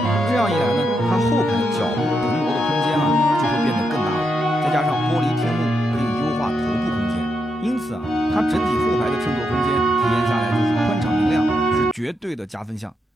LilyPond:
<<
  \new Staff \with { instrumentName = "Violin" } { \time 4/4 \key ees \minor \tempo 4 = 122 f''4 aes''4 bes''4 aes''4 | fis''4 aes''4 bes''4 aes''4 | ees''4 ges''4 aes''8 fis''8 d''4 | d''4 ees''2 r4 |
ges''4 ees''4 ees''2 | d''4 f''4 ges''2 | }
  \new Staff \with { instrumentName = "Violin" } { \time 4/4 \key ees \minor des''4 ces''4 bes'2 | dis'2. f'4 | ges'2. f'4 | ges'2.~ ges'8 r8 |
ges''8 ges''8 ges''8 ges''8 ges''8 ges''8 ges''8 ges''8 | aes''8 aes''8 aes''8 aes''8 ges''8 ges''8 ges''8 ges''8 | }
  \new Staff \with { instrumentName = "Viola" } { \time 4/4 \key ees \minor f16 aes16 ces'16 aes16 f16 aes16 ces'16 aes16 f16 aes16 bes16 d'16 bes16 aes16 f16 aes16 | dis16 fis16 b16 dis'16 b16 fis16 dis16 fis16 f16 bes16 d'16 f'16 d'16 bes16 f16 bes16 | ges'4 ges'8 f'8 dis'4 aes'4 | ges'4 ges'2~ ges'8 r8 |
ees'4 ges'4 aes'4 ges'4 | f'4 ees'8 d'8 ees'4 ges'4 | }
  \new Staff \with { instrumentName = "Cello" } { \clef bass \time 4/4 \key ees \minor aes,4 r4 bes,4 r4 | b,4 r4 d4 r4 | ees2 b,4 bes,4 | ees,2.~ ees,8 r8 |
ees,8 ees,8 ees,8 ees,8 ees,8 ees,8 ees,8 ees,8 | bes,8 bes,8 bes,8 bes,8 ees,8 ees,8 ees,8 ees,8 | }
>>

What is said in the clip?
这样一来呢，它后排脚部腾挪的空间啊，就会变得更大了。再加上玻璃天幕，可以优化头部空间。因此啊，它整体后排的乘坐空间体验下来就是宽敞明亮，是绝对的加分项。